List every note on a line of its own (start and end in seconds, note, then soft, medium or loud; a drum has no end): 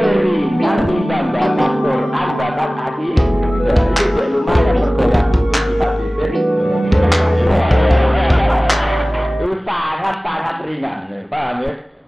0.00 0.50 E3 medium
0.00 1.58 E3 medium
0.00 0.50 G3 medium
0.00 1.58 G3 medium
0.00 0.51 A3 medium
0.00 0.51 D4 medium
0.00 0.52 F#4 medium
0.00 0.42 B4 medium
0.00 1.56 F#5 medium
0.00 1.58 A5 medium
0.00 3.14 D6 medium
0.59 1.25 E3 medium
0.59 1.26 G3 medium
0.59 1.26 A3 medium
0.59 1.27 D4 medium
0.59 1.27 E4 medium
1.38 1.59 E3 medium
1.38 1.59 G3 medium
1.38 1.57 A3 medium
1.38 1.60 D4 medium
1.38 1.60 F#4 medium
1.58 2.90 D3 medium
1.58 2.90 A3 medium
1.58 3.16 A3 medium
1.58 2.90 B3 medium
1.58 2.91 C4 medium
1.58 2.91 G4 loud
1.58 3.16 A4 medium
1.58 3.16 G5 medium
1.58 3.16 C6 medium
3.16 3.74 F#1 loud
3.16 3.66 F#3 medium
3.16 3.66 A3 medium
3.16 4.74 A3 medium
3.16 3.66 B3 medium
3.16 3.67 E4 medium
3.16 3.67 G#4 medium
3.16 4.74 G#5 medium
3.16 4.74 E6 medium
3.16 kick loud
3.59 4.00 B4 medium
3.76 4.14 F#1 medium
3.76 4.41 F#3 medium
3.76 4.42 A3 medium
3.76 4.42 B3 medium
3.76 4.43 E4 medium
3.76 4.43 B4 medium
3.76 kick medium
3.97 4.71 G#4 medium
3.97 clap loud
4.55 5.12 G#1 loud
4.55 4.73 F#3 medium
4.55 4.75 A3 medium
4.55 4.74 B3 medium
4.55 4.76 E4 medium
4.55 4.77 B4 medium
4.55 kick medium
4.70 4.79 B4 medium
4.74 6.06 F#3 medium
4.74 6.06 A#3 medium
4.74 6.06 B3 medium
4.74 6.07 C#4 medium
4.74 4.83 G4 medium
4.74 6.31 A#4 medium
4.74 5.55 A#4 loud
4.74 6.32 F#5 medium
4.74 6.32 C#6 medium
4.84 6.10 G#4 medium
5.15 6.29 G#1 medium
5.15 kick medium
5.34 kick medium
5.55 6.30 A#4 medium
5.55 clap loud
6.32 6.82 E3 medium
6.32 7.89 G3 medium
6.32 6.82 G3 medium
6.32 6.82 A3 medium
6.32 6.83 D4 medium
6.32 6.83 F#4 medium
6.32 7.55 B4 loud
6.32 7.89 F#5 medium
6.32 7.89 A5 medium
6.32 9.46 D6 medium
6.91 7.68 E2 loud
6.91 7.57 E3 medium
6.91 7.58 G3 medium
6.91 7.58 A3 medium
6.91 7.59 D4 medium
6.91 7.59 A4 medium
6.91 kick medium
7.13 clap loud
7.53 8.73 C5 loud
7.70 8.28 C2 loud
7.70 7.90 E3 medium
7.70 7.91 G3 medium
7.70 7.89 A3 medium
7.70 7.90 D4 medium
7.70 7.92 A4 medium
7.70 kick medium
7.89 9.21 D3 medium
7.89 9.21 A3 medium
7.89 9.22 C4 medium
7.89 9.22 D4 medium
7.89 9.23 G4 medium
7.89 9.47 C5 medium
7.89 9.47 G5 medium
7.89 9.47 B5 medium
7.89 kick medium
8.30 9.45 A1 loud
8.30 kick medium
8.71 9.13 D5 loud
8.71 clap loud
9.11 9.47 D#5 loud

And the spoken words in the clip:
ringan timbang batas Quran, batas hati. Nah, itu cek lumayan mergo ya kudu di hadisin. Itu sangat-sangat ringan, paham ya?